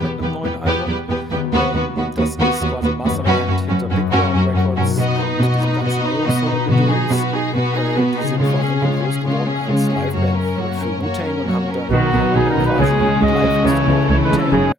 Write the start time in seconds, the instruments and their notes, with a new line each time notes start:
Already playing: harp E3 B3 G4 B4
0.02 cello section E2, viola section B3, violin section G4
0.22 cello section E2, viola section B3, violin section G4 B4
0.44 cello section E2, viola section B3, violin section G4 B4
0.65 cello section E2, viola section B3, violin section G4 B4
0.88 cello section E2, viola section B3, violin section G4 B4
1.09 cello section E2, viola section B3, violin section G4 B4
1.31 cello section E2, viola section B3, violin section G4 B4
1.36 harp D#3
1.40 harp B3
1.44 harp F#4
1.49 harp B4
1.53 cello section D#2, viola section B3, violin section F#4 B4
1.74 cello section D#2, viola section B3, violin section F#4 B4
1.96 cello section D#2, viola section B3, violin section F#4 B4
2.18 cello section D#2, viola section B3, violin section F#4 B4
2.39 cello section D#2, viola section B3, violin section F#4 B4
2.61 cello section D#2, viola section B3, violin section F#4 B4
2.83 cello section D#2, viola section B3, violin section F#4 B4
3.04 cello section D#2, viola section B3, violin section F#4 B4
3.08 harp F#2
3.13 harp C#4
3.17 harp F#4
3.21 viola section C#4, harp B4
3.26 timpani F#2, cello section F#2, violin section F#4 B4
3.47 cello section F#2, viola section C#4, violin section F#4 B4
3.68 cello section F#2, viola section C#4, violin section F#4 B4
3.91 cello section F#2, harp F#2, viola section C#4, violin section F#4 B4
3.99 harp C#4
4.03 harp F#4
4.08 timpani F#2, viola section C#4, violin section F#4, harp A#4
4.13 cello section F#2, violin section A#4
4.33 cello section F#2, viola section C#4, violin section F#4 A#4
4.55 cello section F#2, viola section C#4, violin section F#4 A#4
4.77 cello section F#2, harp B2, viola section C#4, violin section F#4 A#4
4.85 harp D#4
4.89 harp F#4
4.94 harp B4
4.98 cello section B2, viola section B3, violin section F#4 D#5
5.20 viola section D#4, violin section D#4 B4
5.40 cello section B2, viola section B3, violin section F#4 D#5
5.62 violin section D#4 B4, viola section D#4
5.83 cello section B2, viola section B3, violin section F#4 D#5
6.04 violin section D#4 B4, viola section D#4
6.26 cello section B2, viola section B3, violin section F#4 D#5
6.47 violin section D#4 B4, viola section D#4
6.52 harp B2
6.56 harp D#4
6.60 harp F#4
6.65 viola section B3, harp G#4, violin section B4
6.69 cello section B2, timpani B2, violin section F#4
6.91 viola section D#4, violin section G#4
7.12 cello section B2, viola section B3, violin section F#4 B4
7.33 viola section D#4, violin section G#4
7.53 cello section B2, viola section B3, violin section F#4 B4
7.76 viola section D#4, violin section G#4
7.97 cello section B2, viola section B3, violin section F#4 B4
8.19 viola section D#4, violin section G#4
8.23 harp C#3
8.28 harp C#4
8.32 harp F4
8.37 cello section C#3, viola section G#3, violin section F4 C#5, harp G#4
8.61 viola section C#4, violin section G#4
8.83 cello section C#3, viola section G#3, violin section F4 C#5
9.04 viola section C#4, violin section G#4
9.25 cello section C#3, viola section G#3, violin section F4 C#5
9.47 viola section C#4, violin section G#4
9.68 cello section C#3, viola section G#3, violin section F4 C#5
9.91 viola section C#4, violin section G#4
9.96 harp F#2
10.00 harp C#4
10.04 harp F#4
10.09 violin section F#4, harp A#4
10.13 cello section F#2, viola section A#3, violin section C#5
10.35 viola section C#4, violin section A#4
10.58 cello section F#2, viola section A#3, violin section F#4 C#5
10.80 viola section C#4, violin section A#4
11.03 cello section F#2, viola section A#3, violin section F#4 C#5
11.25 viola section C#4, violin section A#4
11.47 cello section F#2, viola section A#3, violin section F#4 C#5
11.69 viola section C#4, violin section A#4
11.91 double bass section B1, cello section B2, harp B2, viola section D#3 F#3, trombone section D#3 F#3, violin section B3 D#4, clarinet B3, french horn section B3 F#4, trumpet F#4
12.12 double bass section B1, cello section B2, viola section D#3, harp D#4
12.35 double bass section B1, cello section B2, viola section F#3, violin section B3, clarinet D#4, trumpet G#4, harp B4
12.50 violin section C#4, trumpet A#4
12.57 double bass section B1, cello section B2, viola section D#3, harp F#4
12.65 violin section D#4, trumpet B4
12.78 cello section C#2, double bass section C#2, harp C#3, viola section C#3 G#3, trombone section C#3 G#3, french horn section G#3 C#4, violin section G#3 C#4, clarinet C#4, trumpet G#4
13.00 cello section C#2, double bass section C#2, viola section C#3, harp C#4
13.21 cello section C#2, double bass section C#2, viola section C#3, violin section F#4, harp G#4, trumpet D#5
13.43 cello section C#2, double bass section C#2, viola section C#3, harp F4
13.65 cello section C#2, double bass section C#2, viola section C#3 E3, harp C#3, trombone section E3, french horn section A3, violin section A3 E4, trumpet C#5
13.87 cello section C#2, double bass section C#2, viola section C#3, harp C#4
14.09 cello section C#2, double bass section C#2, viola section C#3, clarinet E4, violin section E4, harp A4, trumpet C#5
14.24 violin section D#4, trumpet B4
14.31 cello section C#2, double bass section C#2, viola section C#3, harp E4
14.38 violin section C#4, trumpet A4
14.51 double bass section F#1, harp F#2, cello section F#2, viola section C#3 F#3, trombone section F#3, french horn section G#3, violin section G#3 C#4, clarinet D#4, trumpet G#4